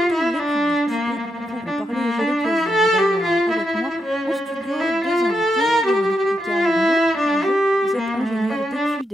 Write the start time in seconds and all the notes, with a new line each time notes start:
Already playing: F4
0.13 E4
0.32 E4
0.39 D4
0.90 A#3
1.18 A#3
1.25 A#3
1.32 A#3
1.39 A#3
1.47 A#3
1.54 A#3
1.67 D4
1.91 A#3
2.18 D4
2.44 E4
2.69 A4
2.98 G4
3.23 F4
3.50 E4
3.58 E4
3.66 E4
3.75 E4
3.83 E4
3.89 E4
4.03 C#4
4.29 C#4
4.37 C#4
4.47 C#4
4.53 C#4
4.61 C#4
4.66 C#4
4.80 E4
5.05 F4
5.33 A4
5.59 A#4
5.85 G4
5.94 G4
6.02 G4
6.11 G4
6.18 G4
6.25 G4
6.41 F4
6.65 E4
7.18 D4
7.43 G4
7.97 A#3
8.21 A3
8.50 C#4
8.75 D4